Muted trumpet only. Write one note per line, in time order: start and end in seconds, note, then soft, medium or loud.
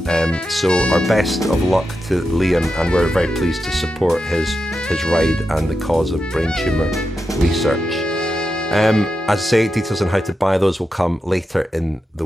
0.08 0.29 C#5 medium
0.32 0.47 E4 medium
0.45 0.68 G#4 medium
0.68 1.13 C#5 medium
2.41 2.54 E4 medium
2.52 2.67 G#4 medium
2.65 2.90 B4 medium
2.89 3.04 A4 medium
3.03 3.16 B4 medium
3.14 3.29 C#5 medium
3.27 3.42 B4 medium
3.40 3.63 A4 medium
3.64 3.97 F#4 medium
4.14 4.75 G#4 medium
4.73 4.88 B4 medium
4.87 5.46 C#5 medium
6.20 6.34 A4 medium
6.33 6.48 C#5 medium
6.46 6.59 F#5 medium
6.58 6.72 E5 medium
6.70 6.94 D#5 medium
6.95 7.02 A4 medium
7.43 10.32 G#4 medium